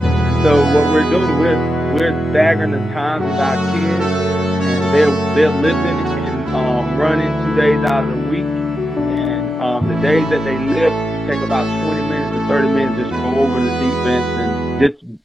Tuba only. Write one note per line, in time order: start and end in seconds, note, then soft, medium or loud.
0.00 2.40 E2 loud
2.38 2.92 G#2 loud
3.19 5.64 F#2 loud
5.62 6.45 E2 medium
6.46 8.93 D2 medium
8.97 9.45 B1 medium
9.81 13.07 A1 medium
13.11 14.87 E2 medium